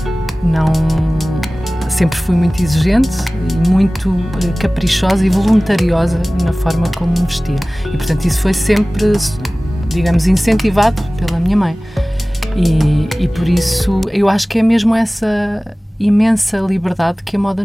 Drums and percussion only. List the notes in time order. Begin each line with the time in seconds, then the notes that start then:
0.29 finger snap, kick, closed hi-hat, low bongo
0.67 low bongo
0.74 closed hi-hat
0.90 closed hi-hat
0.98 kick
1.21 closed hi-hat
1.43 finger snap
1.67 closed hi-hat
1.81 closed hi-hat, low bongo
2.12 finger snap, kick, closed hi-hat
2.50 kick
2.58 closed hi-hat
2.73 closed hi-hat
2.81 kick
3.04 closed hi-hat
3.19 closed hi-hat, low bongo
3.27 finger snap
3.50 closed hi-hat
3.65 closed hi-hat
3.95 finger snap, kick, closed hi-hat, low bongo
4.33 low bongo
4.41 closed hi-hat
4.56 closed hi-hat
4.64 kick
4.87 closed hi-hat
5.10 finger snap
5.33 closed hi-hat
5.48 closed hi-hat, low bongo
5.79 finger snap, kick, closed hi-hat
6.17 kick
6.24 closed hi-hat
6.40 closed hi-hat
6.47 kick
6.70 closed hi-hat
6.85 closed hi-hat, low bongo
6.93 finger snap
7.16 closed hi-hat
7.31 closed hi-hat
7.62 finger snap, kick, closed hi-hat, low bongo
8.00 low bongo
8.08 closed hi-hat
8.23 closed hi-hat
8.31 kick
8.54 closed hi-hat
8.76 finger snap
8.99 closed hi-hat
9.14 closed hi-hat, low bongo
9.45 finger snap, kick, closed hi-hat
9.83 kick
9.91 closed hi-hat
10.06 closed hi-hat
10.14 kick
10.37 closed hi-hat
10.52 closed hi-hat, low bongo
10.60 finger snap
10.82 closed hi-hat
10.97 closed hi-hat, low bongo
11.28 finger snap, kick, closed hi-hat, low bongo
11.97 kick
12.20 closed hi-hat
12.35 closed hi-hat
12.43 finger snap
12.65 closed hi-hat
12.81 closed hi-hat, low bongo
13.11 finger snap, kick, closed hi-hat
13.57 closed hi-hat
13.72 closed hi-hat
13.80 kick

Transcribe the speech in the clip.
não sempre fui muito exigente e muito uh, caprichosa e voluntariosa na forma como me vestia e portanto isso foi sempre digamos incentivado pela minha mãe e, e por isso eu acho que é mesmo essa imensa liberdade que a moda